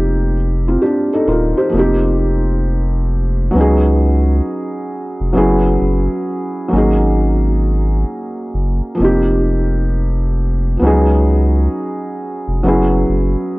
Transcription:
0.00 0.78 F1 loud
0.00 1.66 F3 medium
0.00 1.67 A#3 medium
0.00 0.34 C4 medium
0.00 0.35 D#4 medium
0.00 0.36 G4 medium
0.68 0.82 C4 soft
0.68 0.82 F4 medium
0.82 1.10 D4 medium
0.82 1.10 G4 medium
1.13 1.28 D#4 medium
1.13 1.27 A4 medium
1.27 1.54 D#1 medium
1.27 1.56 F4 medium
1.27 1.55 A#4 medium
1.57 1.78 G4 medium
1.57 2.00 C5 medium
1.69 3.50 F1 loud
1.69 3.49 F3 medium
1.69 3.50 A#3 medium
1.74 3.51 C4 medium
1.74 3.53 D#4 medium
1.79 3.54 G4 medium
3.51 4.41 C#2 loud
3.51 5.30 F#3 medium
3.51 5.32 B3 medium
3.56 5.33 C#4 medium
3.56 5.34 D#4 medium
3.61 5.35 G#4 medium
5.20 5.35 F1 medium
5.33 5.78 F#1 loud
5.33 6.67 F#3 medium
5.33 6.71 B3 medium
5.33 6.71 C#4 medium
5.33 6.72 E4 medium
5.38 6.73 G#4 medium
5.81 6.08 F#1 medium
6.68 8.93 F#3 medium
6.68 8.95 A#3 medium
6.73 8.05 G#1 loud
6.73 8.96 C#4 medium
6.73 8.97 D#4 medium
6.78 8.98 G#4 medium
8.54 8.81 F#1 medium
8.95 10.75 F3 medium
8.95 10.76 A#3 medium
8.99 10.77 F1 loud
8.99 10.77 C4 medium
8.99 10.79 D#4 medium
9.04 10.80 G4 medium
10.77 10.88 F3 medium
10.77 12.58 B3 medium
10.82 11.68 C#2 loud
10.82 12.60 F#3 medium
10.82 12.60 C#4 medium
10.82 12.61 D#4 medium
10.87 12.62 G#4 medium
12.48 12.62 F1 medium
12.63 13.05 F#1 loud
12.63 13.59 F#3 medium
12.63 13.59 B3 medium
12.63 13.59 C#4 medium
12.63 13.59 E4 medium
12.68 13.59 G#4 medium
13.09 13.36 F#1 loud

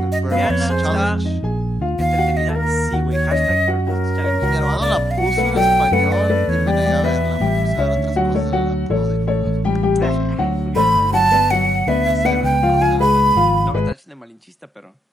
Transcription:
0.00 0.46 F#2 medium
0.00 0.24 F#4 medium
0.00 0.24 F#5 medium
0.12 0.18 D#5 medium
0.31 0.62 B3 medium
0.31 0.62 B4 medium
0.31 0.52 F5 medium
0.49 1.37 F2 medium
0.49 0.69 C#5 medium
0.69 0.84 G#4 medium
0.69 1.04 C5 medium
0.69 0.84 G#5 medium
0.87 1.18 G#3 medium
0.87 1.18 G#4 medium
1.25 1.40 D#4 medium
1.25 1.40 D#5 medium
1.43 1.78 A#1 medium
1.43 1.74 G#4 medium
1.43 1.74 G#5 medium
1.80 1.98 D2 medium
1.80 2.12 F4 medium
1.80 2.12 F5 medium
1.99 2.87 D#2 medium
1.99 2.38 F5 loud
2.18 2.49 F#4 medium
2.18 2.49 F#5 medium
2.37 2.51 D#5 medium
2.49 2.57 A4 medium
2.55 2.86 A#3 medium
2.55 2.86 A#4 medium
2.55 2.93 A#4 medium
2.92 3.45 D#2 medium
2.92 3.24 F#4 medium
2.92 3.24 F#5 medium
3.12 3.33 C#5 medium
3.30 3.61 C#4 medium
3.30 3.61 C#5 medium
3.30 3.68 D#5 medium
3.49 4.37 F#2 medium
3.68 3.83 F#4 medium
3.68 3.83 F#5 medium
3.87 4.17 F#3 medium
3.87 4.17 F#4 medium
3.87 4.76 A#4 medium
4.24 4.39 C#4 medium
4.24 4.39 C#5 medium
4.42 4.77 C#2 medium
4.42 4.73 F#4 medium
4.42 4.73 F#5 medium
4.80 4.97 C#2 medium
4.80 5.11 C#3 medium
4.80 5.11 D5 medium
4.80 5.12 D5 medium
4.98 5.85 B1 medium
5.11 5.20 F5 medium
5.17 5.33 F#4 medium
5.17 5.33 F#5 medium
5.17 5.55 F#5 loud
5.37 5.52 A3 medium
5.37 5.52 A4 medium
5.37 5.52 B4 medium
5.55 5.85 F#3 medium
5.55 5.86 A4 medium
5.55 5.86 D5 medium
5.55 5.95 G5 loud
5.91 6.43 F#2 loud
5.91 6.22 A3 medium
5.91 6.22 A4 medium
5.91 6.23 B4 medium
5.91 6.13 F#5 loud
6.12 6.51 D5 medium
6.29 6.60 A3 medium
6.29 6.60 A4 medium
6.29 6.60 B4 medium
6.48 7.35 E2 medium
6.48 6.69 C#5 medium
6.66 6.82 G3 medium
6.66 6.82 G4 medium
6.66 7.06 D5 medium
6.66 6.82 G5 medium
6.85 7.00 G3 medium
6.85 7.01 G4 medium
6.85 7.01 G5 medium
7.04 7.34 B3 medium
7.04 7.34 B4 medium
7.04 7.34 D5 medium
7.04 8.16 E5 medium
7.40 7.75 A1 medium
7.40 7.71 G3 medium
7.40 7.71 G4 medium
7.40 7.72 G5 medium
7.78 7.95 C#2 medium
7.78 8.09 C#4 medium
7.78 8.09 C#5 medium
7.78 8.09 E5 medium
7.97 8.84 D2 medium
8.16 8.31 F#3 medium
8.16 8.31 F#4 medium
8.16 8.31 F#5 medium
8.34 8.49 A3 medium
8.34 8.49 A4 medium
8.34 8.50 C#5 medium
8.52 8.83 F#3 medium
8.52 8.83 F#4 medium
8.52 8.83 F#5 medium
8.90 9.42 A1 medium
8.90 9.20 A3 medium
8.90 9.20 A4 medium
8.90 9.21 C#5 medium
9.27 9.57 A3 medium
9.27 9.58 A4 medium
9.27 9.58 C#5 medium
9.46 10.33 A1 medium
9.64 9.79 G3 medium
9.64 9.80 G4 medium
9.64 9.80 G5 medium
9.83 9.98 G3 medium
9.83 9.98 G4 medium
9.83 9.98 G5 medium
10.02 10.32 C4 medium
10.02 10.32 C5 medium
10.02 10.32 E5 medium
10.38 10.73 D2 loud
10.38 10.69 F#3 medium
10.38 10.69 F#4 medium
10.38 10.69 F#5 medium
10.76 10.93 A1 medium
10.76 11.06 A3 medium
10.76 11.06 A4 medium
10.76 11.06 C5 medium
10.76 11.10 B5 loud
10.94 11.81 G1 medium
11.13 11.28 F#3 medium
11.13 11.28 F#4 medium
11.13 11.28 F#5 medium
11.13 11.52 A5 loud
11.32 11.47 B3 medium
11.32 11.47 B4 medium
11.32 11.47 D5 medium
11.51 11.81 F#3 medium
11.51 11.81 F#4 medium
11.51 11.89 F#5 loud
11.51 11.81 F#5 medium
11.87 12.39 D2 medium
11.87 12.18 B3 medium
11.87 12.18 B4 medium
11.87 12.18 D5 medium
11.87 12.27 E5 medium
12.25 12.55 B3 medium
12.25 12.55 B4 medium
12.25 12.56 D5 medium
12.25 12.43 F#5 medium
12.43 13.30 C#2 medium
12.43 12.83 G5 medium
12.63 12.77 F3 medium
12.63 12.78 F4 medium
12.63 12.78 F5 medium
12.81 12.96 F3 medium
12.81 12.96 F4 medium
12.81 12.96 F5 medium
12.81 13.00 G#5 medium
13.00 13.30 G#3 medium
13.00 13.30 G#4 medium
13.00 13.30 B4 medium
13.00 13.70 B5 medium
13.36 13.70 G#1 loud
13.36 13.67 F3 medium
13.36 13.67 F4 medium
13.36 13.67 F5 medium
13.73 13.90 G#1 medium
13.73 13.93 G#3 medium
13.73 13.93 G#4 medium
13.73 13.93 B4 medium

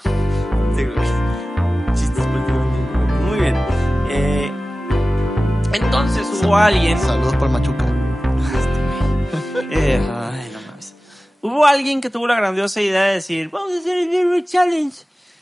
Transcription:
0.05 0.41 G1 loud
0.05 0.96 G3 medium
0.05 0.94 D4 medium
0.05 3.66 D4 medium
0.05 0.96 F4 medium
0.05 0.96 A4 medium
0.05 0.96 B4 medium
0.05 0.97 B4 medium
0.52 0.86 A1 medium
0.94 1.32 A#1 loud
0.94 2.14 A#3 medium
0.94 2.17 A#3 medium
0.94 3.67 C4 medium
0.94 2.15 D4 medium
0.94 2.16 F4 medium
0.99 2.17 C5 medium
1.57 1.81 F2 medium
1.88 2.11 A#1 medium
2.15 2.41 C2 medium
2.15 3.68 D3 medium
2.15 3.65 G3 medium
2.15 3.66 D4 medium
2.15 3.68 E4 medium
2.15 3.67 E4 medium
2.15 3.68 G4 medium
2.20 3.08 C5 medium
2.48 2.84 C2 loud
2.94 3.29 B1 medium
3.09 3.38 A4 medium
3.09 3.38 D5 medium
3.39 3.62 C2 loud
3.39 3.54 B4 medium
3.39 3.54 E5 medium
3.55 3.84 D5 medium
3.55 3.84 G5 medium
3.67 4.05 F1 loud
3.67 4.87 G3 medium
3.67 5.79 G3 medium
3.67 4.88 C4 medium
3.67 4.89 C4 medium
3.67 5.79 F4 medium
3.67 4.89 F4 medium
3.72 4.89 C5 medium
4.15 4.39 G1 medium
4.89 5.26 G1 loud
4.89 5.81 G3 medium
4.89 5.81 D4 medium
4.89 8.51 D4 medium
4.89 5.81 F4 medium
4.89 5.81 A4 medium
4.89 5.81 B4 medium
4.89 5.82 B4 medium
5.37 5.71 A1 medium
5.79 6.17 A#1 loud
5.79 6.99 A#3 medium
5.79 7.02 A#3 medium
5.79 9.71 C4 medium
5.79 5.88 C#4 medium
5.79 7.01 F4 medium
5.84 7.00 D4 medium
5.84 6.42 C5 medium
6.42 6.65 F2 medium
6.58 6.72 E5 medium
6.58 6.72 A5 medium
6.72 6.96 A#1 medium
6.72 6.88 D5 medium
6.72 6.87 G5 medium
6.88 7.04 C5 medium
6.88 7.17 F5 medium
7.00 7.26 C2 medium
7.00 8.53 D3 medium
7.00 8.50 G3 medium
7.00 8.51 D4 medium
7.00 8.53 E4 medium
7.00 8.52 E4 medium
7.00 8.53 G4 medium
7.05 8.52 C5 medium
7.33 7.69 C2 loud
7.79 8.14 B1 medium
8.24 8.47 C2 loud
8.52 8.90 F1 loud
8.52 9.72 G3 medium
8.52 9.74 G3 medium
8.52 9.73 C4 medium
8.52 9.74 F4 medium
8.57 9.74 C5 medium
9.00 9.24 G1 medium
9.75 10.04 G1 loud
9.75 10.04 G3 medium
9.75 10.04 D4 medium
9.75 10.04 F4 medium
9.75 10.04 A4 medium
9.75 10.04 B4 medium

